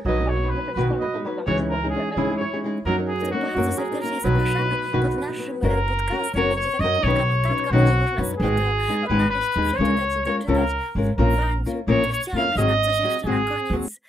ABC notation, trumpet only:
X:1
M:6/8
L:1/8
Q:3/8=87
K:B
V:1 name="Trumpet"
d c B B d z | c A G G c z | A G F2 G A | B4 z2 |
[K:F#] A3 c c d | c3 F2 z | G3 B B2 | c2 c A2 z |
A2 z c c e | d3 G2 z |]